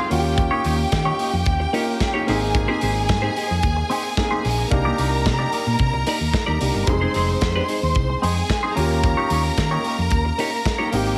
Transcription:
Already playing: grand piano G#3 C4 D#4 G4, clean electric guitar C5
0.00 clean electric guitar C4 D#4 G#4
0.09 fingered electric bass D#2, grand piano A#3 C#4 F4 F#4, violin section G4 G5, muted clean electric guitar stroke, open hi-hat
0.19 grand piano G4
0.24 muted clean electric guitar stroke
0.38 muted clean electric guitar stroke, kick, closed hi-hat
0.51 clean electric guitar A#3 D#4 G4 C#5
0.64 fingered electric bass D#2, clean electric guitar A#3 D#4 G4 C#5, open hi-hat
0.78 muted clean electric guitar stroke
0.92 fingered electric bass D#3, muted clean electric guitar stroke, kick, snare, closed hi-hat
1.05 clean electric guitar A#3 D#4 G4 C#5
1.19 clean electric guitar A#3 D#4 G4 C#5, open hi-hat
1.32 fingered electric bass F2, muted clean electric guitar stroke
1.46 fingered electric bass D#2, kick, closed hi-hat
1.60 muted clean electric guitar stroke
1.73 grand piano A#3 C#4 F4 A#4, clean electric guitar A#3 D#4 G4 C#5, open hi-hat
1.87 muted clean electric guitar stroke
2.00 muted clean electric guitar stroke, kick, snare, closed hi-hat
2.14 clean electric guitar A#3 D#4 G4 C#5
2.26 fingered electric bass G#1, grand piano A#3 C4 D#4 G#4, clean electric guitar C4 D#4 G4 C5, violin section G#4 G#5, open hi-hat
2.42 muted clean electric guitar stroke
2.55 muted clean electric guitar stroke, kick, closed hi-hat
2.68 clean electric guitar C4 D#4 G4 C5
2.81 fingered electric bass G#1, clean electric guitar C4 D#4 G4 C5, open hi-hat
2.95 muted clean electric guitar stroke
3.09 fingered electric bass G#2, muted clean electric guitar stroke, kick, snare, closed hi-hat
3.22 clean electric guitar C4 D#4 G4 C5
3.36 clean electric guitar C4 D#4 G4 C5, open hi-hat
3.49 fingered electric bass F2, muted clean electric guitar stroke
3.63 fingered electric bass D#2, kick, closed hi-hat
3.76 muted clean electric guitar stroke
3.90 clean electric guitar C4 D#4 G4 C5, open hi-hat
4.04 muted clean electric guitar stroke
4.17 grand piano A#3 C4 D#4 G#4, muted clean electric guitar stroke, kick, snare, closed hi-hat
4.31 clean electric guitar C4 D#4 G4 C5
4.44 fingered electric bass A#1, muted clean electric guitar stroke, open hi-hat
4.58 muted clean electric guitar stroke
4.70 fingered electric bass C2, grand piano A#3 D4 D#4 G4, violin section A#4 A#5, muted clean electric guitar stroke, kick, closed hi-hat
4.85 clean electric guitar A#3 D#4 G4 D5
4.98 fingered electric bass C2, clean electric guitar A#3 D#4 G4 D5, open hi-hat
5.12 muted clean electric guitar stroke
5.26 fingered electric bass C3, muted clean electric guitar stroke, kick, snare, closed hi-hat
5.39 clean electric guitar A#3 D#4 G4 D5
5.52 clean electric guitar A#3 D#4 G4 D5, open hi-hat
5.66 fingered electric bass A#2, muted clean electric guitar stroke
5.79 fingered electric bass C3, kick, closed hi-hat
5.93 fingered electric bass C2, muted clean electric guitar stroke
6.07 clean electric guitar A#3 D#4 G4 D5, open hi-hat
6.20 fingered electric bass D#2, muted clean electric guitar stroke
6.33 muted clean electric guitar stroke, kick, snare, closed hi-hat
6.46 fingered electric bass D#2, clean electric guitar A#3 D#4 G4 D5
6.60 fingered electric bass C2, grand piano A#3 D4 D#4 G4, muted clean electric guitar stroke, open hi-hat
6.74 fingered electric bass G1, muted clean electric guitar stroke
6.86 fingered electric bass F1, grand piano G3 C4 D#4 G#4, violin section C5 C6, muted clean electric guitar stroke, kick, closed hi-hat
6.93 grand piano G#3
7.01 clean electric guitar C4 D#4 G#4 C5
7.14 fingered electric bass F1, clean electric guitar C4 D#4 G#4 C5, open hi-hat
7.29 muted clean electric guitar stroke
7.41 fingered electric bass F2, muted clean electric guitar stroke, kick, snare, closed hi-hat
7.56 clean electric guitar C4 D#4 G#4 C5
7.69 clean electric guitar C4 D#4 G#4 C5, open hi-hat
7.82 fingered electric bass D#2, muted clean electric guitar stroke
7.95 fingered electric bass C2, kick, closed hi-hat
8.09 muted clean electric guitar stroke
8.22 fingered electric bass F2, clean electric guitar C4 D#4 G#4 C5, violin section G#4 G#5, open hi-hat
8.36 muted clean electric guitar stroke
8.49 muted clean electric guitar stroke, kick, snare, closed hi-hat
8.63 clean electric guitar C4 D#4 G#4 C5
8.75 fingered electric bass D#2, grand piano A#3 C#4 F4 G4, violin section A#4 A#5, muted clean electric guitar stroke, open hi-hat
8.91 muted clean electric guitar stroke
9.03 muted clean electric guitar stroke, kick, closed hi-hat
9.17 clean electric guitar A#3 D#4 G4 C#5
9.30 fingered electric bass D#2, clean electric guitar A#3 D#4 G4 C#5, open hi-hat
9.45 muted clean electric guitar stroke
9.57 fingered electric bass D#3, muted clean electric guitar stroke, kick, snare, closed hi-hat
9.71 clean electric guitar A#3 D#4 G4 C#5
9.84 clean electric guitar A#3 D#4 G4 C#5, open hi-hat
9.98 fingered electric bass F2, muted clean electric guitar stroke
10.10 fingered electric bass D#2, kick, closed hi-hat
10.25 muted clean electric guitar stroke
10.38 clean electric guitar A#3 D#4 G4 C#5, open hi-hat
10.52 muted clean electric guitar stroke
10.65 muted clean electric guitar stroke, kick, snare, closed hi-hat
10.78 clean electric guitar A#3 D#4 G4 C#5
10.92 fingered electric bass G#1, grand piano A#3 C4 D#4 G4, violin section G4 G5, open hi-hat
11.06 muted clean electric guitar stroke

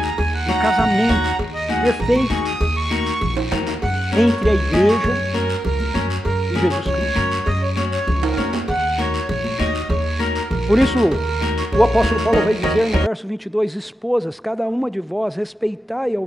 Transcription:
Already playing: upright bass D#2
0.03 accordion A#5, short guiro
0.18 upright bass D#2, accordion G#5, cowbell, long guiro
0.34 accordion F#5
0.48 clean electric guitar D#4 F#4 C#5, accordion F#5 A#5, cowbell, high conga, short guiro
0.64 short guiro
0.79 upright bass A#1, cowbell, low conga, long guiro
1.09 upright bass D#2, clean electric guitar D#4 F#4 C#5, cowbell, high conga, low timbale, short guiro
1.24 short guiro
1.39 upright bass D#2, cowbell, long guiro
1.54 accordion D#5
1.69 clean electric guitar D#4 F#4 G#4, accordion F#5, cowbell, high conga, short guiro
1.85 accordion G#5, short guiro
1.99 upright bass A#1, accordion A#5, cowbell, low conga, long guiro
2.15 accordion C#6, high conga
2.30 upright bass D#2, clean electric guitar D#4 F#4 G#4, cowbell, high conga, short guiro
2.45 accordion D#6, short guiro
2.60 upright bass D#2, cowbell, long guiro
2.77 accordion C#6
2.91 clean electric guitar D#4 F#4 A#4, cowbell, high conga, short guiro
3.06 short guiro
3.21 upright bass A#1, cowbell, low conga, long guiro
3.37 high timbale
3.51 upright bass D#2, clean electric guitar D#4 F#4 A#4, cowbell, high conga, low conga, high timbale, short guiro
3.67 low timbale, short guiro
3.82 upright bass F#2, accordion F#5, cowbell, long guiro
4.12 clean electric guitar C#4 F#4 A#4, accordion C#5, cowbell, high conga, short guiro
4.28 short guiro
4.43 upright bass C#2, accordion C#5, cowbell, low conga, long guiro
4.73 upright bass F#2, clean electric guitar C#4 F#4 G#4, accordion D#5, cowbell, high conga, low timbale, short guiro
4.89 accordion C#5, short guiro
5.04 upright bass F#2, cowbell, low conga, long guiro
5.33 clean electric guitar C#4 F#4 A#4, accordion A#4, cowbell, high conga, short guiro
5.50 short guiro
5.64 upright bass C#2, accordion A#4, cowbell, low conga, long guiro
5.80 high conga
5.94 upright bass F#2, clean electric guitar C#4 F#4 C#5, cowbell, high conga, low conga, short guiro
6.10 short guiro
6.25 upright bass F#2, accordion A#4, cowbell, long guiro
6.55 clean electric guitar C#4 F#4 G#4, cowbell, high conga, short guiro
6.70 accordion C#5, short guiro
6.86 upright bass C#2, accordion C#5, cowbell, low conga, long guiro
7.01 high conga
7.15 upright bass F#2, clean electric guitar C#4 F#4 A#4, cowbell, high conga, short guiro
7.32 short guiro
7.46 upright bass F#2, accordion D#5, cowbell, long guiro
7.63 accordion C#5
7.76 clean electric guitar C#4 F#4 C#5, accordion C#5, cowbell, high conga, short guiro
7.92 accordion C#5, short guiro
8.07 upright bass C#2, cowbell, low conga, long guiro
8.23 accordion A#4, high timbale
8.33 clean electric guitar C#4, high timbale
8.38 upright bass F2, clean electric guitar F#4 C#5, cowbell, high conga, short guiro
8.53 low timbale, short guiro
8.68 upright bass D#2, accordion F#5, cowbell, long guiro
8.98 clean electric guitar D#4 F#4 A#4, accordion C#5, cowbell, high conga, short guiro
9.14 short guiro
9.29 upright bass A#1, accordion C#5, cowbell, low conga, long guiro
9.44 high conga
9.58 upright bass D#2, clean electric guitar D#4 F#4 C#5, accordion D#5, cowbell, high conga, low timbale, short guiro
9.75 short guiro
9.89 upright bass D#2, accordion C#5, cowbell, low conga, long guiro
10.19 clean electric guitar D#4 F#4 A#4, accordion A#4, cowbell, high conga, short guiro
10.35 accordion A#4, short guiro
10.50 upright bass A#1, accordion A#4, cowbell, low conga, long guiro
10.80 upright bass D#2, clean electric guitar D#4 F#4 C#5, cowbell, high conga, low conga, short guiro
10.97 short guiro
11.11 upright bass D#2, accordion A#4, cowbell, long guiro
11.41 clean electric guitar D#4 F#4 A#4, cowbell, high conga, short guiro
11.57 accordion C#5, short guiro
11.72 upright bass A#1, accordion C#5, cowbell, low conga, long guiro
12.02 upright bass D#2, clean electric guitar D#4 F#4 A#4, cowbell, high conga, short guiro
12.18 short guiro
12.33 upright bass D#2, clean electric guitar D#4 F#4 A#4, accordion A#4 C#5 D#5, low conga, high timbale, long guiro
12.63 upright bass D#2, clean electric guitar D#4 F#4 A#4, accordion A#4 C#5 D#5, low conga, high timbale, long guiro
12.93 upright bass D#2, clean electric guitar D#4 F#4 A#4, accordion A#4 C#5 D#5, low conga, high timbale, long guiro

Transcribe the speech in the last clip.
um casamento perfeito entre a igreja e Jesus Cristo. Por isso, o apóstolo Paulo vai dizer no verso 22: Esposas, cada uma de vós respeitai ao